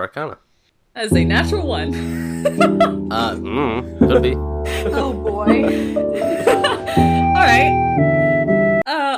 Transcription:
1.11 E2
2.58 G3 D4 E4
4.01 D2
5.46 A3 D4 E4
5.96 D5
6.21 E5
6.47 G5
6.96 E2 G5
7.46 B2
7.97 D3 E5
8.46 G3 E5

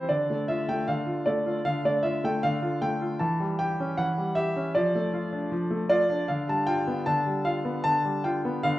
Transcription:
0.09 D3 D5
0.30 A3
0.48 F4 E5
0.68 A3 G5
0.88 D3 F5
1.07 F4
1.26 A3 D5
1.46 F4
1.65 D3 F5
1.85 A3 D5
2.03 F4 E5
2.24 A3 G5
2.43 D3 F5
2.62 F4
2.82 A3 G5
3.01 F4
3.19 E3 A5
3.40 G3
3.59 G4 G5
3.80 C#4
3.97 E3 F#5
4.18 G3
4.35 G4 E5
4.56 C#4
4.75 F3 D5
4.95 A3
5.13 F4
5.32 D4
5.51 F3
5.70 A3
5.89 F4 D5
6.09 D4
6.28 D3 F5
6.48 G3 A5
6.66 F4 G5
6.87 B3
7.06 D3 A5
7.27 G3
7.45 F4 F5
7.65 B3
7.84 D3 A5
8.05 G3
8.24 F4 G5
8.45 B3
8.63 D3 F5

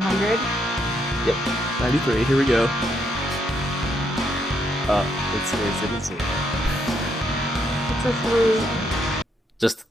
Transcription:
0.08 C2 G#2 D#3 G#3, snare, open hi-hat
0.43 A#1 A#2 F3 A#3
0.78 A#1, kick, open hi-hat
1.11 A#1, kick, snare
1.45 A#1 A#2 F3 A#3, snare, open hi-hat
1.79 A#1, kick
2.13 A#1, kick, open hi-hat
2.47 A#1 A#2 F3 A#3, kick
2.80 F1, snare, open hi-hat
3.15 F#1 F#2 C#3 F#3
3.49 F#1, kick, open hi-hat
3.83 C#2, kick, snare
4.16 F#1 F#2 C#3, snare, open hi-hat
4.20 F#3
4.50 F#1, kick
4.84 F#1, kick, open hi-hat
5.18 F#1 F#2 C#3 F#3
5.52 F#1, snare, open hi-hat
5.85 F#1
6.19 G1 D#2 A#2 D#3, kick, open hi-hat
6.54 G1, kick, snare
6.87 G1, snare, open hi-hat
7.21 G1 D#2 A#2 D#3, kick
7.55 G1, kick, open hi-hat
7.89 G1, kick
8.23 G1 D#2 A#2 D#3, snare, open hi-hat
8.58 G1, snare
8.75 floor tom
8.90 G1 D#2 A#2 D#3, kick, crash

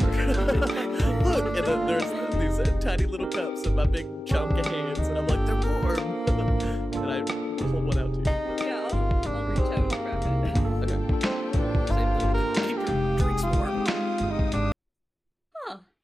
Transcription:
0.00 G1 A#3 D4 F4 A4, kick, closed hi-hat
0.34 G3, closed hi-hat
0.54 A#3 D4 F4, muted upright bass stroke, kick
0.59 A4
0.67 cross-stick, closed hi-hat
0.98 A1 A3 D4 F4, kick, closed hi-hat
1.03 A#3 A4
1.21 kick
1.33 G1 D4, closed hi-hat
1.65 G1 A3 F4 D5, closed hi-hat
1.70 A#3 A4
2.00 D#4, cross-stick, closed hi-hat
2.32 F1 C4 D#4 G4, closed hi-hat
2.37 G#4
2.65 kick, closed hi-hat
2.98 kick, closed hi-hat
3.18 C4 D#4 G4, muted upright bass stroke
3.23 A#4
3.32 cross-stick, closed hi-hat
3.64 G1, closed hi-hat
3.85 kick
3.97 closed hi-hat
4.29 D#3 C4 D4 G4, kick, closed hi-hat
4.34 G#4
4.51 kick
4.64 cross-stick, closed hi-hat
4.95 D2 D#4, closed hi-hat
5.28 G1 A#3 D4 F4 G4, kick, closed hi-hat
5.33 A4
5.62 A#4, closed hi-hat
5.81 A#3 D4 F4, muted upright bass stroke, kick
5.87 C5
5.95 A#3, cross-stick, closed hi-hat
6.26 A1 A#3 D4 F4, kick, closed hi-hat
6.31 A#4
6.48 kick
6.60 G1, closed hi-hat
6.92 G1 A#3 D4 F4, closed hi-hat
6.97 A4
7.27 cross-stick, closed hi-hat
7.58 F1 C4 D#4 G4, closed hi-hat
7.63 G#4
7.92 kick, closed hi-hat
8.25 D#4, kick, closed hi-hat
8.45 C4 D#4 G4, muted upright bass stroke
8.50 A#4
8.58 cross-stick, closed hi-hat
8.89 G1 F4, closed hi-hat
9.11 kick
9.23 G#1 D4, closed hi-hat
9.46 G1
9.55 C4 D#4 G4, kick, closed hi-hat
9.60 G#4
9.77 G1, kick
9.90 A#3, cross-stick, closed hi-hat
10.12 F1
10.22 C2, closed hi-hat
10.45 D2
10.54 G1 A#3 D4 F4 G4 F5 G5 A5, kick, closed hi-hat
10.58 G#4
10.65 A4
10.88 closed hi-hat
11.08 A#3 D4 F4, muted upright bass stroke, kick
11.13 A4
11.21 C4, finger snap, snare, closed hi-hat
11.50 A#3 C#4, kick, closed hi-hat
11.55 A1 D4 F4 B4
11.65 C5
11.75 kick
11.87 G1 F4, closed hi-hat
12.18 A#3 D4 F4, closed hi-hat
12.22 G1 G4
12.34 A#4
12.55 finger snap, snare, closed hi-hat
12.77 G4
12.85 F1 G#3 C4 D#4 G5 D#6, closed hi-hat
12.90 G4
13.20 G#4, kick, closed hi-hat
13.43 F4
13.53 kick, closed hi-hat
13.65 G4
13.73 G#3 C4 D#4, muted upright bass stroke
13.78 G#4
13.86 F4, finger snap, snare, closed hi-hat
14.18 G1, closed hi-hat
14.31 D#4
14.39 kick
14.52 G#1 D4, closed hi-hat

